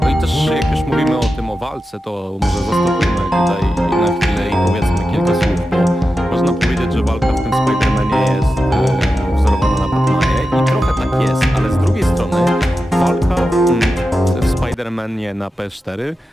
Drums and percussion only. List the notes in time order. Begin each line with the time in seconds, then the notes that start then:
0.02 kick
0.62 finger snap, kick
1.07 finger snap
1.22 kick, snare
2.42 kick, crash
2.57 closed hi-hat
2.87 closed hi-hat
3.02 kick, clap
3.17 closed hi-hat
3.47 closed hi-hat
3.62 kick
3.77 closed hi-hat
4.07 closed hi-hat
4.22 kick, clap
4.37 closed hi-hat
4.67 closed hi-hat
4.82 kick
4.97 closed hi-hat
5.27 closed hi-hat
5.42 kick, clap
5.57 closed hi-hat
5.87 closed hi-hat
6.02 kick
6.17 closed hi-hat
6.47 closed hi-hat
6.62 kick, clap
6.77 closed hi-hat
7.07 closed hi-hat
7.22 kick
7.37 closed hi-hat
7.67 closed hi-hat
7.82 kick, clap
7.97 closed hi-hat
8.27 closed hi-hat
8.42 kick
8.57 closed hi-hat
8.87 closed hi-hat
9.02 kick, clap
9.17 closed hi-hat
9.47 closed hi-hat
9.62 kick
9.77 closed hi-hat
10.07 closed hi-hat
10.22 kick, clap
10.37 closed hi-hat
10.67 clap, closed hi-hat
10.82 kick
10.97 closed hi-hat
11.27 closed hi-hat
11.42 kick, clap
11.57 closed hi-hat
11.87 closed hi-hat
12.02 kick, shaker
12.17 closed hi-hat, shaker
12.32 open hi-hat, shaker
12.47 closed hi-hat, shaker
12.62 kick, clap, shaker
12.77 closed hi-hat, shaker
12.92 open hi-hat, shaker
13.07 closed hi-hat, shaker
13.22 kick, shaker
13.37 closed hi-hat, shaker
13.52 open hi-hat, shaker
13.67 closed hi-hat, shaker
13.82 kick, clap, shaker
13.97 closed hi-hat, shaker
14.12 open hi-hat, shaker
14.27 closed hi-hat, shaker
14.42 kick, shaker
14.57 closed hi-hat, shaker